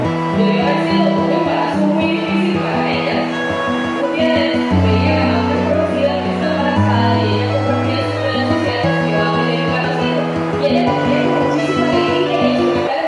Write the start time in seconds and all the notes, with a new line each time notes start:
0.04 E3 E4
0.33 G3
0.62 E4
0.90 G3
1.18 E4
1.45 D4
1.73 G3
2.01 E4
2.15 A4
2.28 G3
2.54 E3 G#4
2.74 B3
2.93 E4
3.12 B3
3.31 C#5
3.50 E4
3.67 B3
3.84 E4
4.03 B4
4.19 B3
4.36 E4
4.54 B3
4.71 F#2 A4
4.88 B3
5.06 D#4
5.22 B3
5.56 F#3
5.73 D#4 G#4
5.91 B3
6.08 F#4
6.25 F#3
6.41 D#4 C#5
6.59 B3
6.76 G#2 B4
6.95 B3
7.13 E4
7.32 B4
7.49 E5
7.67 B3
7.84 E4
8.01 B4
8.17 D#5
8.34 B3
8.50 E4
8.66 B4
8.83 E3 C#5
9.00 B3
9.18 G#4
9.34 B3
9.68 E4
9.84 G#4 B4
10.01 B3
10.18 G#4
10.36 E4
10.53 G#4
10.69 B3
10.86 D3 B4
11.05 B3
11.24 F4
11.41 B4
11.58 E5
11.76 B3
11.92 F4
12.08 B4
12.25 D5
12.41 B3
12.58 F4
12.75 B4